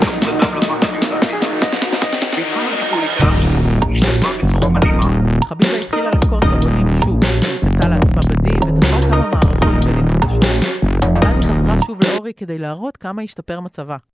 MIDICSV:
0, 0, Header, 1, 11, 480
1, 0, Start_track
1, 0, Key_signature, -6, "minor"
1, 0, Tempo, 400000
1, 23, Time_signature, 4, 2, 24, 8
1, 14620, End_track
2, 0, Start_track
2, 0, Title_t, "Synth stab"
2, 0, Program_c, 0, 62
2, 3863, Note_on_c, 0, 63, 96
2, 3863, Note_on_c, 0, 70, 89
2, 3863, Note_on_c, 0, 75, 106
2, 3994, Note_off_c, 0, 63, 0
2, 3994, Note_off_c, 0, 70, 0
2, 3994, Note_off_c, 0, 75, 0
2, 5783, Note_on_c, 0, 63, 80
2, 5783, Note_on_c, 0, 70, 77
2, 5784, Note_on_c, 0, 75, 90
2, 5914, Note_off_c, 0, 63, 0
2, 5914, Note_off_c, 0, 70, 0
2, 5914, Note_off_c, 0, 75, 0
2, 7111, Note_on_c, 0, 63, 85
2, 7111, Note_on_c, 0, 70, 78
2, 7111, Note_on_c, 0, 75, 93
2, 7304, Note_off_c, 0, 63, 0
2, 7304, Note_off_c, 0, 70, 0
2, 7304, Note_off_c, 0, 75, 0
2, 7703, Note_on_c, 0, 63, 100
2, 7703, Note_on_c, 0, 70, 90
2, 7703, Note_on_c, 0, 75, 113
2, 7834, Note_off_c, 0, 63, 0
2, 7834, Note_off_c, 0, 70, 0
2, 7834, Note_off_c, 0, 75, 0
2, 10951, Note_on_c, 0, 70, 80
2, 10952, Note_on_c, 0, 63, 87
2, 10952, Note_on_c, 0, 75, 98
2, 11145, Note_off_c, 0, 63, 0
2, 11145, Note_off_c, 0, 70, 0
2, 11145, Note_off_c, 0, 75, 0
2, 11543, Note_on_c, 0, 63, 98
2, 11543, Note_on_c, 0, 75, 103
2, 11544, Note_on_c, 0, 70, 92
2, 11674, Note_off_c, 0, 63, 0
2, 11674, Note_off_c, 0, 70, 0
2, 11674, Note_off_c, 0, 75, 0
2, 13463, Note_on_c, 0, 63, 82
2, 13463, Note_on_c, 0, 70, 74
2, 13463, Note_on_c, 0, 75, 92
2, 13594, Note_off_c, 0, 63, 0
2, 13594, Note_off_c, 0, 70, 0
2, 13594, Note_off_c, 0, 75, 0
2, 14620, End_track
3, 0, Start_track
3, 0, Title_t, "Ambient pad"
3, 0, Program_c, 1, 92
3, 0, Note_on_c, 1, 63, 82
3, 0, Note_on_c, 1, 66, 74
3, 0, Note_on_c, 1, 70, 70
3, 0, Note_on_c, 1, 78, 75
3, 2903, Note_off_c, 1, 63, 0
3, 2903, Note_off_c, 1, 66, 0
3, 2903, Note_off_c, 1, 70, 0
3, 2903, Note_off_c, 1, 78, 0
3, 14620, End_track
4, 0, Start_track
4, 0, Title_t, "Grand piano"
4, 0, Program_c, 2, 0
4, 21, Note_on_c, 2, 70, 98
4, 118, Note_off_c, 2, 70, 0
4, 151, Note_on_c, 2, 63, 61
4, 234, Note_off_c, 2, 63, 0
4, 263, Note_on_c, 2, 63, 63
4, 358, Note_off_c, 2, 63, 0
4, 391, Note_on_c, 2, 63, 64
4, 474, Note_off_c, 2, 63, 0
4, 503, Note_on_c, 2, 70, 89
4, 598, Note_off_c, 2, 70, 0
4, 633, Note_on_c, 2, 63, 61
4, 715, Note_off_c, 2, 63, 0
4, 744, Note_on_c, 2, 63, 65
4, 839, Note_off_c, 2, 63, 0
4, 983, Note_on_c, 2, 63, 63
4, 1078, Note_off_c, 2, 63, 0
4, 1112, Note_on_c, 2, 63, 64
4, 1194, Note_off_c, 2, 63, 0
4, 1351, Note_on_c, 2, 63, 65
4, 1434, Note_off_c, 2, 63, 0
4, 1463, Note_on_c, 2, 63, 65
4, 1558, Note_off_c, 2, 63, 0
4, 1592, Note_on_c, 2, 68, 92
4, 1674, Note_off_c, 2, 68, 0
4, 1704, Note_on_c, 2, 63, 63
4, 1799, Note_off_c, 2, 63, 0
4, 1832, Note_on_c, 2, 63, 64
4, 1915, Note_off_c, 2, 63, 0
4, 1943, Note_on_c, 2, 75, 94
4, 2039, Note_off_c, 2, 75, 0
4, 2071, Note_on_c, 2, 63, 65
4, 2154, Note_off_c, 2, 63, 0
4, 2183, Note_on_c, 2, 63, 63
4, 2278, Note_off_c, 2, 63, 0
4, 2313, Note_on_c, 2, 63, 62
4, 2395, Note_off_c, 2, 63, 0
4, 2423, Note_on_c, 2, 75, 98
4, 2518, Note_off_c, 2, 75, 0
4, 2552, Note_on_c, 2, 63, 65
4, 2634, Note_off_c, 2, 63, 0
4, 2662, Note_on_c, 2, 63, 64
4, 2758, Note_off_c, 2, 63, 0
4, 2903, Note_on_c, 2, 63, 64
4, 2998, Note_off_c, 2, 63, 0
4, 3032, Note_on_c, 2, 63, 63
4, 3114, Note_off_c, 2, 63, 0
4, 3272, Note_on_c, 2, 63, 66
4, 3354, Note_off_c, 2, 63, 0
4, 3384, Note_on_c, 2, 63, 66
4, 3479, Note_off_c, 2, 63, 0
4, 3513, Note_on_c, 2, 82, 94
4, 3595, Note_off_c, 2, 82, 0
4, 3624, Note_on_c, 2, 63, 64
4, 3719, Note_off_c, 2, 63, 0
4, 3752, Note_on_c, 2, 63, 67
4, 3835, Note_off_c, 2, 63, 0
4, 14620, End_track
5, 0, Start_track
5, 0, Title_t, "Supersaw synth"
5, 0, Program_c, 3, 81
5, 0, Note_on_c, 3, 39, 86
5, 0, Note_on_c, 3, 46, 75
5, 0, Note_on_c, 3, 54, 86
5, 2854, Note_off_c, 3, 39, 0
5, 2854, Note_off_c, 3, 46, 0
5, 2854, Note_off_c, 3, 54, 0
5, 14620, End_track
6, 0, Start_track
6, 0, Title_t, "Wobble bass"
6, 0, Program_c, 4, 39
6, 4583, Note_on_c, 4, 34, 105
6, 5045, Note_off_c, 4, 34, 0
6, 5543, Note_on_c, 4, 29, 96
6, 5765, Note_off_c, 4, 29, 0
6, 8423, Note_on_c, 4, 34, 102
6, 8885, Note_off_c, 4, 34, 0
6, 9383, Note_on_c, 4, 29, 99
6, 9605, Note_off_c, 4, 29, 0
6, 10344, Note_on_c, 4, 27, 100
6, 10566, Note_off_c, 4, 27, 0
6, 10584, Note_on_c, 4, 37, 103
6, 11046, Note_off_c, 4, 37, 0
6, 12263, Note_on_c, 4, 34, 101
6, 12725, Note_off_c, 4, 34, 0
6, 13224, Note_on_c, 4, 29, 93
6, 13446, Note_off_c, 4, 29, 0
6, 14620, End_track
7, 0, Start_track
7, 0, Title_t, "Wobble bass"
7, 0, Program_c, 5, 39
7, 3863, Note_on_c, 5, 27, 98
7, 4565, Note_off_c, 5, 27, 0
7, 5303, Note_on_c, 5, 30, 102
7, 5525, Note_off_c, 5, 30, 0
7, 5783, Note_on_c, 5, 27, 93
7, 6485, Note_off_c, 5, 27, 0
7, 7703, Note_on_c, 5, 27, 90
7, 8405, Note_off_c, 5, 27, 0
7, 9143, Note_on_c, 5, 30, 101
7, 9365, Note_off_c, 5, 30, 0
7, 9622, Note_on_c, 5, 27, 93
7, 10325, Note_off_c, 5, 27, 0
7, 11303, Note_on_c, 5, 27, 97
7, 11525, Note_off_c, 5, 27, 0
7, 11543, Note_on_c, 5, 27, 100
7, 12245, Note_off_c, 5, 27, 0
7, 12983, Note_on_c, 5, 30, 100
7, 13205, Note_off_c, 5, 30, 0
7, 13463, Note_on_c, 5, 27, 97
7, 14165, Note_off_c, 5, 27, 0
7, 14620, End_track
8, 0, Start_track
8, 0, Title_t, "Reverse cymbal"
8, 0, Program_c, 6, 119
8, 2903, Note_on_c, 6, 60, 72
8, 3863, Note_off_c, 6, 60, 0
8, 14620, End_track
9, 0, Start_track
9, 0, Title_t, "Riser"
9, 0, Program_c, 7, 103
9, 0, Note_on_c, 7, 60, 76
9, 3863, Note_off_c, 7, 60, 0
9, 14620, End_track
10, 0, Start_track
10, 0, Title_t, "Sub drop"
10, 0, Program_c, 8, 103
10, 3863, Note_on_c, 8, 60, 78
10, 5783, Note_off_c, 8, 60, 0
10, 14620, End_track
11, 0, Start_track
11, 0, Title_t, "Drums"
11, 22, Note_on_c, 9, 38, 73
11, 23, Note_on_c, 9, 36, 94
11, 142, Note_off_c, 9, 38, 0
11, 143, Note_off_c, 9, 36, 0
11, 263, Note_on_c, 9, 38, 78
11, 263, Note_on_c, 9, 42, 81
11, 383, Note_off_c, 9, 38, 0
11, 383, Note_off_c, 9, 42, 0
11, 503, Note_on_c, 9, 36, 101
11, 503, Note_on_c, 9, 38, 78
11, 623, Note_off_c, 9, 36, 0
11, 623, Note_off_c, 9, 38, 0
11, 743, Note_on_c, 9, 38, 78
11, 743, Note_on_c, 9, 42, 80
11, 863, Note_off_c, 9, 38, 0
11, 863, Note_off_c, 9, 42, 0
11, 983, Note_on_c, 9, 36, 101
11, 983, Note_on_c, 9, 38, 80
11, 1103, Note_off_c, 9, 36, 0
11, 1103, Note_off_c, 9, 38, 0
11, 1223, Note_on_c, 9, 38, 82
11, 1223, Note_on_c, 9, 42, 77
11, 1343, Note_off_c, 9, 38, 0
11, 1343, Note_off_c, 9, 42, 0
11, 1462, Note_on_c, 9, 36, 98
11, 1463, Note_on_c, 9, 38, 84
11, 1582, Note_off_c, 9, 36, 0
11, 1583, Note_off_c, 9, 38, 0
11, 1703, Note_on_c, 9, 38, 88
11, 1703, Note_on_c, 9, 42, 84
11, 1823, Note_off_c, 9, 38, 0
11, 1823, Note_off_c, 9, 42, 0
11, 1942, Note_on_c, 9, 36, 99
11, 1942, Note_on_c, 9, 38, 93
11, 2062, Note_off_c, 9, 36, 0
11, 2062, Note_off_c, 9, 38, 0
11, 2070, Note_on_c, 9, 38, 75
11, 2182, Note_off_c, 9, 38, 0
11, 2182, Note_on_c, 9, 38, 94
11, 2182, Note_on_c, 9, 42, 81
11, 2302, Note_off_c, 9, 38, 0
11, 2302, Note_off_c, 9, 42, 0
11, 2311, Note_on_c, 9, 38, 84
11, 2422, Note_off_c, 9, 38, 0
11, 2422, Note_on_c, 9, 38, 97
11, 2423, Note_on_c, 9, 36, 99
11, 2542, Note_off_c, 9, 38, 0
11, 2543, Note_off_c, 9, 36, 0
11, 2551, Note_on_c, 9, 38, 88
11, 2662, Note_off_c, 9, 38, 0
11, 2662, Note_on_c, 9, 38, 101
11, 2662, Note_on_c, 9, 42, 77
11, 2782, Note_off_c, 9, 38, 0
11, 2782, Note_off_c, 9, 42, 0
11, 2790, Note_on_c, 9, 38, 91
11, 2910, Note_off_c, 9, 38, 0
11, 3622, Note_on_c, 9, 48, 64
11, 3742, Note_off_c, 9, 48, 0
11, 3751, Note_on_c, 9, 47, 77
11, 3862, Note_on_c, 9, 49, 102
11, 3863, Note_on_c, 9, 36, 124
11, 3871, Note_off_c, 9, 47, 0
11, 3982, Note_off_c, 9, 49, 0
11, 3983, Note_off_c, 9, 36, 0
11, 4102, Note_on_c, 9, 42, 79
11, 4222, Note_off_c, 9, 42, 0
11, 4582, Note_on_c, 9, 42, 82
11, 4582, Note_on_c, 9, 77, 79
11, 4583, Note_on_c, 9, 36, 65
11, 4702, Note_off_c, 9, 42, 0
11, 4702, Note_off_c, 9, 77, 0
11, 4703, Note_off_c, 9, 36, 0
11, 4822, Note_on_c, 9, 38, 123
11, 4942, Note_off_c, 9, 38, 0
11, 5062, Note_on_c, 9, 38, 61
11, 5062, Note_on_c, 9, 42, 83
11, 5182, Note_off_c, 9, 38, 0
11, 5182, Note_off_c, 9, 42, 0
11, 5542, Note_on_c, 9, 42, 83
11, 5662, Note_off_c, 9, 42, 0
11, 5783, Note_on_c, 9, 36, 127
11, 5903, Note_off_c, 9, 36, 0
11, 6022, Note_on_c, 9, 42, 83
11, 6142, Note_off_c, 9, 42, 0
11, 6503, Note_on_c, 9, 42, 87
11, 6503, Note_on_c, 9, 77, 75
11, 6623, Note_off_c, 9, 42, 0
11, 6623, Note_off_c, 9, 77, 0
11, 6743, Note_on_c, 9, 38, 126
11, 6863, Note_off_c, 9, 38, 0
11, 6983, Note_on_c, 9, 42, 82
11, 7103, Note_off_c, 9, 42, 0
11, 7351, Note_on_c, 9, 36, 60
11, 7463, Note_off_c, 9, 36, 0
11, 7463, Note_on_c, 9, 36, 109
11, 7463, Note_on_c, 9, 42, 89
11, 7583, Note_off_c, 9, 36, 0
11, 7583, Note_off_c, 9, 42, 0
11, 7703, Note_on_c, 9, 36, 127
11, 7823, Note_off_c, 9, 36, 0
11, 7943, Note_on_c, 9, 42, 80
11, 8063, Note_off_c, 9, 42, 0
11, 8422, Note_on_c, 9, 36, 66
11, 8423, Note_on_c, 9, 42, 85
11, 8423, Note_on_c, 9, 77, 77
11, 8542, Note_off_c, 9, 36, 0
11, 8543, Note_off_c, 9, 42, 0
11, 8543, Note_off_c, 9, 77, 0
11, 8663, Note_on_c, 9, 38, 127
11, 8783, Note_off_c, 9, 38, 0
11, 8903, Note_on_c, 9, 38, 65
11, 8903, Note_on_c, 9, 42, 75
11, 9023, Note_off_c, 9, 38, 0
11, 9023, Note_off_c, 9, 42, 0
11, 9383, Note_on_c, 9, 42, 83
11, 9503, Note_off_c, 9, 42, 0
11, 9622, Note_on_c, 9, 36, 125
11, 9742, Note_off_c, 9, 36, 0
11, 9863, Note_on_c, 9, 42, 75
11, 9983, Note_off_c, 9, 42, 0
11, 10343, Note_on_c, 9, 42, 79
11, 10343, Note_on_c, 9, 77, 75
11, 10463, Note_off_c, 9, 42, 0
11, 10463, Note_off_c, 9, 77, 0
11, 10583, Note_on_c, 9, 38, 119
11, 10703, Note_off_c, 9, 38, 0
11, 10823, Note_on_c, 9, 42, 76
11, 10943, Note_off_c, 9, 42, 0
11, 11192, Note_on_c, 9, 36, 63
11, 11303, Note_off_c, 9, 36, 0
11, 11303, Note_on_c, 9, 36, 112
11, 11303, Note_on_c, 9, 42, 78
11, 11423, Note_off_c, 9, 36, 0
11, 11423, Note_off_c, 9, 42, 0
11, 11543, Note_on_c, 9, 36, 124
11, 11663, Note_off_c, 9, 36, 0
11, 11783, Note_on_c, 9, 42, 76
11, 11903, Note_off_c, 9, 42, 0
11, 12263, Note_on_c, 9, 36, 65
11, 12263, Note_on_c, 9, 42, 78
11, 12263, Note_on_c, 9, 77, 79
11, 12383, Note_off_c, 9, 36, 0
11, 12383, Note_off_c, 9, 42, 0
11, 12383, Note_off_c, 9, 77, 0
11, 12502, Note_on_c, 9, 38, 120
11, 12622, Note_off_c, 9, 38, 0
11, 12743, Note_on_c, 9, 38, 59
11, 12743, Note_on_c, 9, 42, 78
11, 12863, Note_off_c, 9, 38, 0
11, 12863, Note_off_c, 9, 42, 0
11, 13223, Note_on_c, 9, 42, 80
11, 13343, Note_off_c, 9, 42, 0
11, 13463, Note_on_c, 9, 36, 122
11, 13583, Note_off_c, 9, 36, 0
11, 13703, Note_on_c, 9, 42, 75
11, 13823, Note_off_c, 9, 42, 0
11, 14184, Note_on_c, 9, 42, 80
11, 14184, Note_on_c, 9, 77, 80
11, 14304, Note_off_c, 9, 42, 0
11, 14304, Note_off_c, 9, 77, 0
11, 14422, Note_on_c, 9, 38, 120
11, 14542, Note_off_c, 9, 38, 0
11, 14620, End_track
0, 0, End_of_file